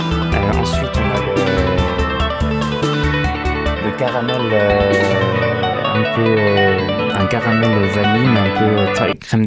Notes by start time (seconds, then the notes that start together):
Already playing: E2 E3 G3
0.00 B4
0.11 B3 A4, kick, closed hi-hat
0.22 B4
0.31 E2 B2 G4, kick, closed hi-hat
0.43 B4
0.53 B3 G4, kick, closed hi-hat
0.63 B4
0.73 G3 E5, kick, closed hi-hat
0.84 D5
0.94 C2 C3 E3 A3 C4 E4 C5, kick, closed hi-hat
1.04 G4
1.15 E3 B4, closed hi-hat
1.25 A4
1.35 C3 G3 G4, snare, closed hi-hat
1.46 A3 B4
1.56 C4 A4, kick, closed hi-hat
1.67 B4
1.77 C2 C3 A4, kick, snare, closed hi-hat
1.88 C5
1.98 C4 A4, kick, closed hi-hat
2.10 C5
2.19 A3 E5, kick, closed hi-hat
2.30 D5
2.40 D2 B4, kick, closed hi-hat
2.51 A4
2.61 D3 C5, snare, closed hi-hat
2.72 B4
2.82 D3 G3 A4, snare, closed hi-hat
2.93 A3 B4
3.03 F#4 A4, kick, closed hi-hat
3.14 B4
3.24 D2 A2 F#4, kick, closed hi-hat
3.35 A4
3.45 F#4, kick, closed hi-hat
3.55 A4
3.66 A3 D5, kick, closed hi-hat
3.76 C5
3.86 D2 B4
3.97 A4
4.07 D3 C5
4.18 B4
4.29 A3 A4
4.39 B4
4.50 F#4 A4
4.60 B4
4.70 A2 F#4, kick
4.80 A4, kick
4.90 F#4, snare
5.01 A4, snare
5.11 A3 D5, floor tom
5.21 C5, floor tom
5.32 D2 D3 B3 F#4 B4
5.42 D5
5.53 D3 B4
5.63 F#5
5.73 B3 D5
5.85 C#5
5.95 F#4 B4
6.05 E5
6.15 A2 D5
6.26 B4
6.37 F#4 A4
6.47 B4
6.57 F#4 F#5
6.68 A4
6.78 D2 B4
6.89 D5
6.99 D3 B4
7.10 F#5
7.20 B3 D5
7.31 C#5
7.41 F#4 B4
7.52 E5
7.61 A2 D5
7.73 B4
7.83 F#4 A4
7.94 B4
8.04 F#4 F#5
8.14 A4
8.24 G2 D3 B3 D4 E4 B4
8.36 D5
8.45 D3 B4
8.56 F#5
8.67 B3 D5
8.78 C#5
8.87 D4 B4
8.97 E5
9.08 D3 D5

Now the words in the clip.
Euh, ensuite, on a le le caramel euh, un peu euh, un caramel vanille mais un peu euh, très- crème